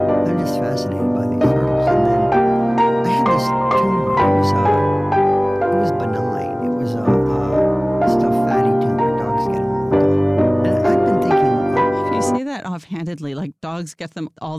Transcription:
0.00 1.39 G1 medium
0.00 1.40 G2 medium
0.00 0.95 B2 medium
0.00 1.39 G3 soft
0.00 1.43 D#4 medium
0.00 1.45 F4 medium
0.00 1.42 G4 medium
0.00 0.09 B4 medium
0.00 0.08 D5 medium
0.00 1.41 D#5 medium
0.00 1.45 F5 medium
0.00 1.45 G5 medium
0.08 1.06 D4 medium
0.08 1.06 B4 medium
0.08 1.06 D5 medium
0.99 1.42 B3 medium
1.41 4.16 C2 medium
1.41 4.16 C3 medium
1.41 1.85 D#4 medium
1.41 1.85 G4 medium
1.41 1.85 A#4 medium
1.41 1.88 D#5 medium
1.87 3.69 G3 medium
1.87 2.31 F4 medium
1.87 2.34 F5 medium
2.32 4.16 A#3 medium
2.32 2.76 G4 medium
2.32 2.80 G5 medium
2.78 3.23 A#4 medium
2.78 3.22 A#5 loud
3.26 3.70 C5 medium
3.26 3.70 C6 loud
3.71 4.18 G3 soft
3.71 4.16 C5 medium
3.71 4.15 C6 loud
4.17 7.03 G1 medium
4.17 7.03 G2 medium
4.17 4.63 B4 medium
4.17 4.63 D5 medium
4.17 4.63 G5 medium
4.17 4.67 B5 loud
4.65 6.55 D3 medium
4.65 5.11 G#4 medium
4.65 5.15 G#5 medium
5.12 5.59 G4 medium
5.12 5.62 G5 medium
5.16 7.04 G3 soft
5.61 6.67 F4 medium
5.61 6.67 B4 medium
5.61 6.66 F5 medium
6.59 7.06 B3 soft
7.05 9.88 C2 soft
7.05 9.88 C3 soft
7.05 7.52 D4 medium
7.05 7.52 G4 medium
7.05 7.52 A#4 medium
7.05 7.51 D5 medium
7.53 8.00 D#4 medium
7.53 8.03 D#5 medium
7.57 9.42 G3 soft
8.01 8.48 F4 medium
8.01 8.46 F5 medium
8.06 9.89 A#3 soft
8.51 8.96 G4 medium
8.51 8.99 G5 medium
8.99 9.43 A#4 medium
8.99 9.42 A#5 medium
9.46 9.90 G3 soft
9.91 12.40 G1 medium
9.91 12.40 G2 medium
9.91 10.35 D4 medium
9.91 10.35 G4 medium
9.91 10.35 B4 medium
9.91 10.40 D5 medium
10.37 12.21 B2 medium
10.37 10.82 D#4 medium
10.37 10.82 D#5 medium
10.84 12.40 G3 medium
10.84 11.28 F4 medium
10.84 11.33 F5 medium
11.30 11.74 G4 medium
11.30 11.75 G5 loud
11.76 12.20 B4 medium
11.76 12.21 B5 medium
12.26 12.40 B3 medium

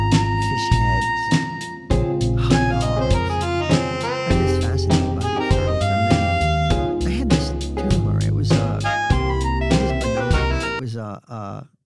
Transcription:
0.00 0.48 G#1 loud
0.00 1.87 G#3 medium
0.00 1.88 C4 medium
0.00 1.88 C#4 medium
0.00 1.88 F4 medium
0.00 0.12 A#5 medium
0.12 1.89 A#5 loud
0.12 snare loud
0.12 closed hi-hat medium
0.42 closed hi-hat medium
0.71 0.96 A#1 medium
0.71 kick medium
0.71 closed hi-hat medium
1.01 closed hi-hat medium
1.31 snare loud
1.31 closed hi-hat medium
1.61 closed hi-hat medium
1.90 2.04 A#1 loud
1.90 4.28 C#3 medium
1.90 2.10 F3 medium
1.90 4.27 G#3 medium
1.90 2.11 C4 medium
1.90 4.27 C4 medium
1.90 2.11 C#4 medium
1.90 4.28 F4 medium
1.90 2.11 G#4 medium
1.90 kick loud
1.90 closed hi-hat medium
2.21 3.11 A#1 medium
2.21 closed hi-hat medium
2.50 2.70 F3 medium
2.50 2.71 C4 medium
2.50 2.71 C#4 medium
2.50 2.71 G#4 medium
2.50 2.73 G#5 medium
2.50 snare loud
2.50 closed hi-hat medium
2.71 2.85 F5 medium
2.81 2.98 D#5 medium
2.81 closed hi-hat medium
2.97 3.15 C4 soft
2.97 3.14 C#4 soft
2.97 3.14 G#4 soft
2.97 3.16 C5 medium
3.11 4.07 F2 medium
3.11 3.29 A#4 medium
3.11 kick medium
3.11 closed hi-hat medium
3.30 3.46 G#4 medium
3.41 3.63 F4 medium
3.41 closed hi-hat medium
3.62 3.76 D#4 medium
3.70 3.90 F3 medium
3.70 3.90 C4 medium
3.70 3.90 C#4 medium
3.70 3.91 G#4 medium
3.70 snare loud
3.70 closed hi-hat medium
3.74 4.02 C4 medium
4.01 4.61 C4 loud
4.01 closed hi-hat medium
4.30 5.27 F1 loud
4.30 4.50 G#3 medium
4.30 4.50 C4 medium
4.30 6.08 C4 medium
4.30 4.50 D#4 medium
4.30 6.08 D#4 medium
4.30 4.51 G4 medium
4.30 6.08 G4 medium
4.30 6.07 G#4 medium
4.30 kick loud
4.30 closed hi-hat medium
4.61 closed hi-hat medium
4.90 5.10 G#3 medium
4.90 5.10 C4 medium
4.90 5.10 D#4 medium
4.90 5.10 G4 medium
4.90 snare loud
4.90 closed hi-hat medium
5.21 5.38 G#4 medium
5.21 closed hi-hat medium
5.36 5.55 C4 soft
5.36 5.54 D#4 soft
5.36 5.54 G4 medium
5.36 5.53 A#4 medium
5.50 5.75 F1 medium
5.50 5.71 C5 medium
5.50 kick medium
5.50 closed hi-hat medium
5.69 5.84 D#5 medium
5.81 6.08 G2 medium
5.81 6.98 F5 loud
5.81 closed hi-hat medium
6.10 6.38 F2 medium
6.10 6.30 G#3 medium
6.10 6.69 G#3 soft
6.10 6.30 C4 medium
6.10 6.71 C4 soft
6.10 6.30 D#4 medium
6.10 6.71 D#4 soft
6.10 6.31 G4 medium
6.10 6.72 G4 soft
6.10 snare loud
6.10 closed hi-hat medium
6.41 6.68 D#2 medium
6.41 closed hi-hat medium
6.70 6.84 C#2 loud
6.70 6.90 F3 medium
6.70 9.06 G#3 medium
6.70 6.90 B3 medium
6.70 9.07 B3 medium
6.70 6.91 C#4 medium
6.70 9.07 D#4 medium
6.70 9.08 F4 medium
6.70 6.91 G#4 medium
6.70 kick loud
6.70 closed hi-hat medium
6.88 muted fingered electric bass stroke soft
7.00 7.92 C#2 medium
7.00 closed hi-hat medium
7.30 7.50 F3 medium
7.30 7.50 B3 medium
7.30 7.51 C#4 medium
7.30 7.51 G#4 medium
7.30 snare loud
7.30 closed hi-hat medium
7.61 closed hi-hat medium
7.77 7.95 B3 soft
7.77 7.94 C#4 medium
7.77 7.94 G#4 medium
7.90 8.87 G#1 medium
7.90 kick medium
7.90 closed hi-hat medium
8.21 closed hi-hat medium
8.50 8.70 F3 medium
8.50 8.70 B3 loud
8.50 8.71 C#4 loud
8.50 8.71 G#4 medium
8.50 snare loud
8.50 closed hi-hat medium
8.80 closed hi-hat medium
8.85 8.94 D#5 medium
8.85 8.92 F5 medium
8.85 9.15 G#5 loud
9.10 10.07 C2 loud
9.10 9.30 E3 medium
9.10 10.79 A#3 medium
9.10 9.30 A#3 medium
9.10 10.79 C4 medium
9.10 9.30 C4 medium
9.10 10.79 E4 medium
9.10 9.30 G4 medium
9.10 10.79 G4 medium
9.10 9.33 C6 medium
9.10 kick loud
9.10 closed hi-hat medium
9.31 9.42 B5 medium
9.41 9.58 A#5 medium
9.41 closed hi-hat medium
9.61 9.76 E5 medium
9.70 9.90 E3 medium
9.70 9.90 A#3 medium
9.70 9.90 C4 medium
9.70 9.91 G4 medium
9.70 snare loud
9.70 closed hi-hat medium
9.74 9.93 C5 medium
9.91 10.02 E5 medium
10.01 10.23 C5 loud
10.01 closed hi-hat medium
10.17 10.35 A#3 soft
10.17 10.34 C4 medium
10.17 10.34 G4 medium
10.21 10.32 B4 medium
10.30 10.55 C2 medium
10.30 10.41 D#4 medium
10.30 10.41 F#4 medium
10.30 10.54 A#4 medium
10.30 kick medium
10.30 closed hi-hat medium
10.52 10.66 E4 loud
10.60 closed hi-hat medium
10.65 10.79 A#4 medium

